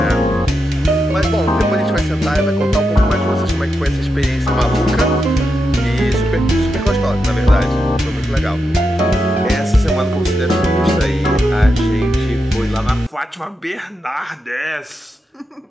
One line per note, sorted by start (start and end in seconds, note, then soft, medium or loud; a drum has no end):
0.00 0.45 F3 medium
0.00 0.45 A#3 medium
0.00 0.45 C4 medium
0.00 0.45 C#4 medium
0.00 0.45 G#4 medium
0.09 0.22 A#1 medium
0.09 0.46 A#4 medium
0.09 kick soft
0.09 ride medium
0.21 0.34 G#1 medium
0.32 0.45 F1 medium
0.47 0.83 C#2 medium
0.47 kick soft
0.47 hi-hat pedal medium
0.47 ride medium
0.71 ride medium
0.84 1.21 D#2 medium
0.84 1.10 D#5 medium
0.84 kick soft
0.84 ride medium
1.10 1.24 C#5 loud
1.22 1.59 E2 loud
1.22 1.61 E5 loud
1.22 kick soft
1.22 hi-hat pedal medium
1.22 ride medium
1.47 1.96 G#3 medium
1.47 1.96 A#3 medium
1.47 1.95 C4 medium
1.47 1.96 D#4 medium
1.47 1.96 G4 medium
1.60 1.96 G#2 medium
1.60 1.97 D#5 medium
1.60 kick soft
1.60 ride medium
1.97 2.34 D#2 medium
1.97 kick soft
1.97 hi-hat pedal soft
1.97 ride medium
2.21 snare soft
2.21 ride soft
2.35 2.72 G2 medium
2.35 2.60 D5 medium
2.35 kick soft
2.35 ride medium
2.61 2.73 C5 medium
2.72 3.09 G#2 medium
2.72 3.09 D#5 medium
2.72 kick soft
2.72 hi-hat pedal medium
2.72 ride medium
2.95 3.45 G#3 medium
2.95 3.45 A#3 medium
2.95 3.45 C#4 medium
2.95 3.45 E4 medium
2.95 3.45 F#4 medium
2.95 kick medium
2.95 ride soft
3.10 3.47 F#2 medium
3.10 3.48 C#5 medium
3.10 kick soft
3.10 ride medium
3.48 3.85 E2 medium
3.48 kick soft
3.48 hi-hat pedal medium
3.48 ride medium
3.73 ride soft
3.86 4.22 C#2 medium
3.86 kick soft
3.86 ride medium
4.23 4.60 C2 medium
4.23 kick soft
4.23 hi-hat pedal medium
4.23 ride medium
4.46 4.96 G#3 medium
4.46 4.96 B3 medium
4.46 4.96 C#4 medium
4.46 4.96 D#4 medium
4.46 4.96 F#4 medium
4.46 ride soft
4.61 4.97 B1 medium
4.61 kick soft
4.61 ride medium
4.73 snare soft
4.87 snare soft
4.98 5.35 D#2 medium
4.98 5.20 G#3 medium
4.98 5.20 B3 medium
4.98 5.21 C#4 medium
4.98 5.21 D#4 medium
4.98 5.24 D#4 medium
4.98 5.21 F#4 medium
4.98 5.24 D#5 medium
4.98 kick soft
4.98 hi-hat pedal medium
4.98 ride medium
5.23 5.37 C4 medium
5.23 5.37 C5 medium
5.23 ride medium
5.36 5.73 C#2 medium
5.36 5.74 C#5 medium
5.36 kick soft
5.36 ride medium
5.41 5.74 C#4 medium
5.73 6.10 B1 medium
5.73 kick soft
5.73 hi-hat pedal medium
5.73 ride medium
5.77 5.99 A#3 medium
5.77 5.99 A#4 medium
5.98 6.12 G#3 medium
5.98 6.12 G#4 medium
5.98 ride soft
6.10 6.48 A1 medium
6.10 6.36 A3 medium
6.10 6.36 A4 loud
6.10 kick soft
6.10 ride medium
6.37 6.50 C3 soft
6.37 6.50 C4 soft
6.49 6.70 F1 medium
6.49 6.74 E3 medium
6.49 6.74 E4 medium
6.49 kick soft
6.49 hi-hat pedal medium
6.49 ride medium
6.71 6.79 F1 soft
6.71 6.87 A3 medium
6.71 6.87 A4 medium
6.71 ride soft
6.86 7.23 G1 medium
6.86 7.60 B3 medium
6.86 7.59 B4 medium
6.86 kick soft
6.86 ride medium
7.23 7.60 B1 medium
7.23 kick soft
7.23 hi-hat pedal medium
7.23 ride medium
7.47 7.97 D#3 medium
7.47 7.97 A#3 medium
7.47 7.97 C4 medium
7.47 7.96 D4 medium
7.47 7.97 G4 medium
7.47 kick medium
7.61 7.98 C2 medium
7.61 kick soft
7.61 ride medium
7.99 8.11 D2 medium
7.99 kick soft
7.99 hi-hat pedal medium
7.99 ride medium
8.10 8.24 C2 medium
8.23 8.35 A#1 medium
8.23 ride soft
8.36 8.73 D#2 medium
8.36 kick soft
8.36 ride medium
8.74 9.11 F2 medium
8.74 8.99 F5 medium
8.74 kick soft
8.74 hi-hat pedal medium
8.74 ride medium
8.99 9.47 F#3 medium
8.99 9.47 A3 medium
8.99 9.48 C#4 medium
8.99 9.48 E4 medium
8.99 9.48 G#4 medium
8.99 9.12 D#5 medium
8.99 ride soft
9.12 9.35 F#2 medium
9.12 9.36 E5 medium
9.12 kick soft
9.12 ride medium
9.36 9.43 F#2 soft
9.36 9.51 F#5 loud
9.49 9.87 G#2 medium
9.49 9.74 F5 medium
9.49 kick soft
9.49 snare soft
9.49 hi-hat pedal medium
9.49 ride medium
9.74 9.88 E5 medium
9.74 kick medium
9.74 ride medium
9.87 10.24 F#2 medium
9.87 10.12 D#5 medium
9.87 kick soft
9.87 ride medium
10.13 10.26 F#4 medium
10.25 10.62 F2 medium
10.25 10.50 A4 medium
10.25 kick soft
10.25 hi-hat pedal medium
10.25 ride medium
10.49 10.98 F#3 medium
10.49 10.98 B3 medium
10.49 10.98 C#4 medium
10.49 10.98 E4 medium
10.49 10.98 G#4 medium
10.49 10.64 C#5 loud
10.49 snare medium
10.49 ride medium
10.63 11.00 E2 medium
10.63 10.88 B4 medium
10.63 kick soft
10.63 ride medium
10.87 11.01 C#5 loud
10.87 snare medium
11.00 11.37 C#2 medium
11.00 11.25 A#4 medium
11.00 kick soft
11.00 hi-hat pedal medium
11.00 ride medium
11.24 11.37 F#3 medium
11.24 11.37 B3 medium
11.24 11.37 C#4 medium
11.24 11.37 E4 medium
11.24 11.41 G4 medium
11.24 11.37 G#4 medium
11.24 ride medium
11.38 11.75 B1 medium
11.38 11.63 G#4 medium
11.38 kick soft
11.38 ride medium
11.63 11.77 B3 soft
11.63 kick medium
11.76 12.12 A#1 medium
11.76 12.01 E4 medium
11.76 kick soft
11.76 hi-hat pedal medium
11.76 ride medium
12.02 12.49 G4 medium
12.13 12.50 C2 medium
12.13 kick soft
12.13 ride medium
12.51 12.88 G#1 medium
12.51 kick soft
12.51 hi-hat pedal medium
12.51 ride medium
12.76 ride medium
12.89 13.07 A#1 medium
12.89 kick soft
12.89 ride medium